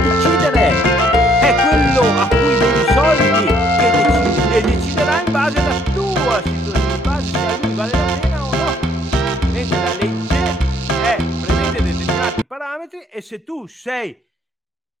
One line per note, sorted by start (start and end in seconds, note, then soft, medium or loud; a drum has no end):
0.00 0.43 F2 loud
0.00 0.52 C4 medium
0.00 0.52 A4 medium
0.11 bombo rim medium
0.25 0.46 F4 medium
0.25 0.46 A4 medium
0.25 0.46 C5 medium
0.25 bombo rim medium
0.25 high conga loud
0.25 short guiro medium
0.40 high conga medium
0.40 short guiro medium
0.54 0.78 F2 loud
0.54 0.69 A4 medium
0.54 0.69 F5 loud
0.54 bombo low medium
0.54 cowbell medium
0.54 high conga soft
0.54 low conga medium
0.54 long guiro medium
0.69 0.83 E4 medium
0.69 0.84 C5 medium
0.69 high conga medium
0.84 1.08 C2 medium
0.84 1.05 F4 medium
0.84 0.99 F4 medium
0.84 1.05 A4 medium
0.84 1.01 C5 medium
0.84 1.05 C5 medium
0.84 bombo rim medium
0.84 high conga medium
0.84 low timbale medium
0.84 short guiro medium
0.98 1.13 G4 medium
0.98 1.13 E5 loud
0.98 short guiro medium
1.13 1.61 A#1 loud
1.13 1.55 A#4 medium
1.13 1.55 F5 loud
1.13 bombo low medium
1.13 cowbell loud
1.13 high conga soft
1.13 low conga medium
1.13 long guiro medium
1.42 1.64 F4 medium
1.42 1.64 A#4 medium
1.42 1.64 D5 medium
1.42 bombo rim medium
1.42 high conga loud
1.42 short guiro medium
1.58 1.99 A#4 medium
1.58 1.99 G5 loud
1.58 short guiro medium
1.72 1.96 A#1 loud
1.72 bombo low medium
1.72 cowbell medium
1.72 high conga soft
1.72 low conga loud
1.72 long guiro medium
1.86 high conga medium
2.01 2.26 G2 medium
2.01 2.23 F4 medium
2.01 2.23 A#4 medium
2.01 2.24 D5 loud
2.01 bombo rim medium
2.01 high conga medium
2.01 short guiro medium
2.17 short guiro medium
2.31 2.79 C2 loud
2.31 2.87 E4 medium
2.31 2.86 A#4 loud
2.31 bombo low medium
2.31 cowbell loud
2.31 high conga soft
2.31 low conga medium
2.31 long guiro medium
2.60 2.82 E4 medium
2.60 2.82 G4 medium
2.60 2.82 C5 medium
2.60 bombo rim medium
2.60 high conga loud
2.60 short guiro medium
2.75 high conga medium
2.75 short guiro medium
2.88 3.14 C2 loud
2.88 3.03 A#4 medium
2.88 3.03 G5 loud
2.88 bombo low medium
2.88 cowbell medium
2.88 high conga soft
2.88 low conga medium
2.88 long guiro medium
3.03 3.17 E4 medium
3.03 3.17 C5 medium
3.18 3.44 G2 medium
3.18 3.33 E4 medium
3.18 3.41 E4 medium
3.18 3.41 G4 medium
3.18 3.31 C5 loud
3.18 3.41 C5 medium
3.18 bombo rim medium
3.18 high conga medium
3.18 low conga medium
3.18 short guiro medium
3.32 3.39 G4 medium
3.32 3.39 E5 medium
3.32 short guiro medium
3.47 3.97 F2 loud
3.47 4.48 A4 medium
3.47 4.48 F5 loud
3.47 bombo low medium
3.47 cowbell loud
3.47 high conga soft
3.47 low conga medium
3.47 long guiro medium
3.79 4.00 F4 medium
3.79 4.00 A4 medium
3.79 4.00 C5 medium
3.79 bombo rim medium
3.79 high conga medium
3.79 short guiro medium
3.94 high conga medium
3.94 high timbale medium
3.94 short guiro medium
4.05 bombo low medium
4.05 high conga soft
4.05 low conga loud
4.05 high timbale loud
4.05 long guiro medium
4.09 4.32 F2 loud
4.09 cowbell medium
4.15 high timbale loud
4.25 low timbale medium
4.37 4.62 C2 medium
4.37 4.59 F4 medium
4.37 4.59 A4 medium
4.37 4.59 C5 loud
4.37 bombo rim medium
4.37 high conga medium
4.37 short guiro medium
4.44 low timbale medium
4.53 short guiro medium
4.64 high conga soft
4.64 high timbale medium
4.64 low timbale medium
4.64 long guiro medium
4.68 5.16 F2 medium
4.68 bombo low medium
4.97 5.18 F4 medium
4.97 5.18 A4 medium
4.97 5.18 C5 medium
4.97 bombo rim medium
4.97 high conga medium
4.97 high timbale medium
4.97 short guiro medium
5.12 high timbale medium
5.12 short guiro medium
5.27 5.51 A2 medium
5.27 bombo rim medium
5.27 high conga soft
5.27 high timbale medium
5.27 long guiro medium
5.56 5.81 F2 medium
5.56 5.77 F4 medium
5.56 5.78 A4 medium
5.56 5.78 C5 medium
5.56 bombo low medium
5.56 bombo rim medium
5.56 high conga medium
5.56 high timbale medium
5.56 short guiro medium
5.71 high timbale medium
5.71 short guiro medium
5.86 6.34 C2 medium
5.86 bombo low medium
5.86 high conga soft
5.86 high timbale medium
5.86 long guiro medium
6.16 6.37 E4 medium
6.16 6.37 G4 medium
6.16 6.37 C5 medium
6.16 bombo rim medium
6.16 high conga medium
6.16 high timbale medium
6.16 short guiro medium
6.31 high timbale medium
6.31 short guiro medium
6.45 6.69 E2 medium
6.45 high conga soft
6.45 high timbale medium
6.45 long guiro medium
6.74 6.99 C2 medium
6.74 6.95 E4 medium
6.74 6.96 G4 medium
6.74 6.96 C5 medium
6.74 bombo low medium
6.74 bombo rim medium
6.74 high conga medium
6.74 high timbale medium
6.74 low timbale medium
6.74 short guiro medium
6.90 high timbale medium
6.90 short guiro medium
7.05 7.52 F2 medium
7.05 bombo low medium
7.05 high conga soft
7.05 high timbale medium
7.05 long guiro medium
7.34 7.56 F4 medium
7.34 7.56 A4 medium
7.34 7.56 C5 medium
7.34 bombo rim medium
7.34 high conga medium
7.34 high timbale medium
7.34 short guiro medium
7.49 high timbale medium
7.49 short guiro medium
7.63 7.87 A2 medium
7.63 bombo rim medium
7.63 high conga soft
7.63 high timbale medium
7.63 long guiro medium
7.93 8.17 F2 medium
7.93 8.14 F4 medium
7.93 8.14 A4 medium
7.93 8.15 C5 medium
7.93 bombo low medium
7.93 bombo rim medium
7.93 high conga medium
7.93 high timbale medium
7.93 short guiro medium
8.08 high timbale medium
8.08 short guiro medium
8.23 8.71 C2 medium
8.23 bombo low medium
8.23 high conga soft
8.23 high timbale medium
8.23 long guiro medium
8.53 8.74 E4 medium
8.53 8.74 G4 medium
8.53 8.74 C5 medium
8.53 bombo rim medium
8.53 high conga medium
8.53 high timbale medium
8.53 short guiro medium
8.67 high timbale medium
8.67 short guiro medium
8.83 9.06 E2 medium
8.83 high conga soft
8.83 high timbale medium
8.83 long guiro medium
9.12 9.36 C2 medium
9.12 9.33 E4 medium
9.12 9.34 G4 medium
9.12 9.34 A#4 medium
9.12 bombo low medium
9.12 bombo rim medium
9.12 high conga medium
9.12 high timbale medium
9.12 short guiro medium
9.27 high timbale medium
9.27 short guiro medium
9.42 9.90 F2 medium
9.42 bombo low medium
9.42 high conga soft
9.42 high timbale medium
9.42 long guiro medium
9.71 9.92 F4 medium
9.71 9.92 A4 medium
9.71 9.93 C5 medium
9.71 bombo rim medium
9.71 high conga medium
9.71 high timbale medium
9.71 short guiro medium
9.87 high timbale medium
9.87 short guiro medium
10.00 10.25 A2 medium
10.00 bombo rim medium
10.00 high conga soft
10.00 high timbale medium
10.00 long guiro medium
10.30 10.54 F2 medium
10.30 10.52 F4 medium
10.30 10.52 A4 medium
10.30 10.52 C5 medium
10.30 bombo low medium
10.30 bombo rim medium
10.30 high conga medium
10.30 high timbale medium
10.30 short guiro medium
10.46 high timbale medium
10.46 short guiro medium
10.60 11.08 C2 medium
10.60 bombo low medium
10.60 high conga soft
10.60 high timbale medium
10.60 long guiro medium
10.89 11.11 E4 medium
10.89 11.11 G4 medium
10.89 11.11 C5 loud
10.89 bombo rim medium
10.89 high conga medium
10.89 high timbale medium
10.89 short guiro medium
11.04 high timbale medium
11.04 short guiro medium
11.19 11.43 E2 medium
11.19 high conga soft
11.19 high timbale medium
11.19 long guiro medium
11.48 11.73 E2 medium
11.48 11.70 E4 medium
11.48 11.70 G4 medium
11.48 11.70 C5 medium
11.48 bombo low medium
11.48 bombo rim medium
11.48 high conga medium
11.48 high timbale medium
11.48 low timbale medium
11.48 short guiro medium
11.64 high timbale medium
11.64 short guiro medium
11.78 12.26 F2 medium
11.78 bombo low medium
11.78 high conga soft
11.78 high timbale medium
11.78 long guiro medium
12.08 12.29 F4 medium
12.08 12.29 A4 medium
12.08 12.29 C5 medium
12.08 bombo rim medium
12.08 high conga medium
12.08 high timbale medium
12.08 short guiro medium
12.23 high timbale medium
12.23 short guiro medium
12.37 12.42 A2 medium
12.37 high conga soft
12.37 long guiro medium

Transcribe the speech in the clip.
decidere, è quello a cui devi soldi che decide e deciderà in base alla tua situazione, in base se a lui vale la pena o no. Mentre la legge è, prevede determinati parametri e se tu sei